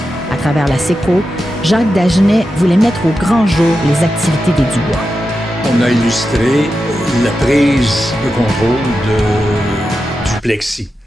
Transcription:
Already playing: picked electric bass E1, distorted electric guitar E2 B2 E3, overdriven electric guitar E3 G#3 B3 E4, soft synth lead E5
0.28 picked electric bass E2, overdriven electric guitar E4, soft synth lead B4
0.33 overdriven electric guitar G#3 B3
0.67 picked electric bass G#1, overdriven electric guitar G#2 D#3 G#3 B3 D#4, clean electric guitar F#3, kick, open hi-hat
1.02 picked electric bass G#1, overdriven electric guitar G#3 B3 D#4, kick
1.38 picked electric bass G#1, clean electric guitar D#3 F#3 B3 D#4, snare, open hi-hat, tambourine
1.74 picked electric bass F#2
2.10 picked electric bass G#1, overdriven electric guitar G#2 D#3 G#3 B3 D#4, clean electric guitar F#3, kick, open hi-hat
2.45 picked electric bass G#1, clean electric guitar F#3 B3 D#4
2.80 picked electric bass G#1, overdriven electric guitar D#3 G#3 B3 D#4, clean electric guitar F#3, soft synth lead A5, snare, open hi-hat, tambourine
3.16 picked electric bass G#1, overdriven electric guitar G#3 B3 D#4, soft synth lead G#5, kick
3.52 picked electric bass A1, overdriven electric guitar A2 E3 A3 C#4 E4, kick, crash
3.87 picked electric bass A1, distorted electric guitar A2 E3, overdriven electric guitar C#4 E4, soft synth lead E5, crash
3.91 overdriven electric guitar A3
4.22 picked electric bass A1, distorted electric guitar A2, overdriven electric guitar E3 A3 C#4 E4, soft synth lead D#5, snare, tambourine, crash
4.57 picked electric bass A1, distorted electric guitar A2 E3, overdriven electric guitar C#4 E4, kick, crash
4.62 overdriven electric guitar A3
4.93 picked electric bass A1, overdriven electric guitar A2 E3 A3 C#4 E4, soft synth lead E5, kick, crash
5.27 picked electric bass A1, distorted electric guitar A2 E3, overdriven electric guitar C#4 E4, crash
5.31 overdriven electric guitar A3
5.62 picked electric bass A1, distorted electric guitar A2, overdriven electric guitar E3 A3 C#4 E4, snare, tambourine, crash
5.98 picked electric bass A1, distorted electric guitar A2 E3, overdriven electric guitar C#4 E4, crash
6.03 overdriven electric guitar A3, soft synth lead C#5
6.35 picked electric bass A1, overdriven electric guitar A2 E3 A3 C#4 E4, soft synth lead C#5, kick, crash
6.69 picked electric bass A1, distorted electric guitar A2 E3, overdriven electric guitar C#4 E4, crash
6.74 overdriven electric guitar A3
7.05 picked electric bass A1, distorted electric guitar A2, overdriven electric guitar E3 A3, snare, tambourine, crash
7.10 overdriven electric guitar C#4 E4
7.40 distorted electric guitar A2 E3, overdriven electric guitar C#4 E4, kick, crash
7.45 overdriven electric guitar A3
7.76 picked electric bass A1, overdriven electric guitar A2 E3 A3 C#4 E4, kick, crash
8.11 picked electric bass A1, distorted electric guitar A2 E3 A3, overdriven electric guitar E4, crash
8.16 overdriven electric guitar A3 C#4
8.47 picked electric bass C#2, distorted electric guitar A2, overdriven electric guitar E3 A3 C#4 E4, soft synth lead A5, snare, tambourine, crash
8.82 picked electric bass A1, distorted electric guitar A2 E3, clean electric guitar G#3, overdriven electric guitar C#4 E4, soft synth lead G#5, crash
8.87 overdriven electric guitar A3
9.18 picked electric bass E1, distorted electric guitar E2 B2, overdriven electric guitar E3 G#3 B3 E4, soft synth lead F#5, kick, crash
9.53 picked electric bass E1, distorted electric guitar E2 B2 E3, overdriven electric guitar G#3 B3 E4, soft synth lead E5, crash
9.73 soft synth lead F#5
9.89 picked electric bass E1, distorted electric guitar E2 B2, overdriven electric guitar E3 G#3 B3 E4, snare, tambourine, crash
10.23 picked electric bass E1, distorted electric guitar E2 B2 E3, overdriven electric guitar G#3 B3 E4, soft synth lead G#5, kick, crash

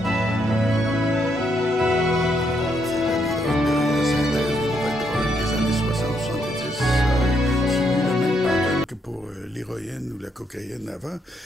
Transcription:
0.04 grand piano A1, double bass section A1, harp A2, cello section A2, french horn section C#4, viola section B4 E5, clarinet C#5, oboe E5, violin section E5 A5, flute section B5
0.29 violin section A5
0.49 harp E3, grand piano B3 E5, violin section B5
0.72 violin section C#6
0.92 harp E4, grand piano E4 E5, violin section B5
1.13 violin section A5
1.36 harp B3, grand piano B3 E5, french horn section F#4, violin section E5, clarinet F#5
1.58 violin section A5
1.79 double bass section E1, cello section E2, grand piano E2, harp A2, violin section B4 B5, oboe E5, flute section B5
2.01 violin section C#6
2.21 harp E3, grand piano B3 E5, violin section B5
2.43 violin section A5
2.62 harp E4, french horn section E4, grand piano E4, violin section C#5 E5, clarinet E5
2.66 grand piano E5
2.86 violin section A5
3.04 harp B3, grand piano B3 E5, violin section G#4 B5
3.28 violin section C#6
3.45 grand piano D2, double bass section D2, harp D3, cello section D3, viola section A3 D5, french horn section D4, violin section A4, clarinet D5, oboe D5, flute section F#5
3.50 violin section F#5
3.69 violin section A5
3.88 grand piano A3 D5, harp D4, violin section B4 D6
4.14 violin section F#6
4.29 french horn section A3, harp F#4, grand piano F#4 D5, clarinet A4, violin section A4
4.34 violin section D6
4.54 violin section A5
4.71 harp A3, grand piano A3 D5, violin section G#4 F#5
4.97 violin section A5
5.14 double bass section A1, grand piano A2, cello section A2, harp D3, violin section F#4 D6, oboe D5, flute section F#5
5.37 violin section F#6
5.55 grand piano A3 D5, harp D4, violin section A4
5.59 violin section D6
5.79 violin section A5
5.97 grand piano F#4 D5, harp F#4, violin section B4 F#5
6.22 violin section A5
6.38 grand piano A3 D5, harp A3, violin section A4 D6
6.62 violin section F#6
6.79 grand piano B1, double bass section B1, harp B2, cello section B2, french horn section C#4, violin section G#4 C#5 F#5, viola section B4 C#5, clarinet C#5, oboe C#5, flute section F#5
7.04 violin section F#5
7.20 harp F#3, grand piano B3 C#5, violin section F#4 B5
7.42 violin section C#6
7.62 grand piano F#4 C#5, harp F#4, violin section G#4 B5
7.82 violin section F#5
8.03 harp B3, grand piano B3 C#5, violin section F#4 C#5, french horn section F#4, clarinet F#5
8.26 violin section F#5
8.45 double bass section F#1, grand piano F#2, cello section F#2, harp B2, french horn section E4, oboe C#5, clarinet E5, flute section F#5, violin section B5
8.68 violin section C#6

